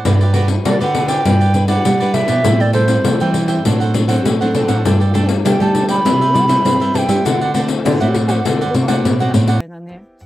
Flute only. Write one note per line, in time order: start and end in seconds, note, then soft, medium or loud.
0.66 0.80 D5 medium
0.81 1.10 F#5 loud
1.08 1.67 G5 medium
1.68 2.15 F#5 loud
2.14 2.63 E5 medium
2.61 2.73 D5 medium
2.74 3.30 C5 medium
5.46 5.64 G5 medium
5.62 5.89 A5 medium
5.90 6.96 B5 loud
6.95 7.27 G5 medium
6.95 6.99 A5 medium
7.25 7.54 F#5 medium
7.55 7.61 F#5 medium
7.86 7.92 D5 medium
8.00 8.07 E5 medium
8.28 8.85 F#5 medium
8.28 8.32 G#5 medium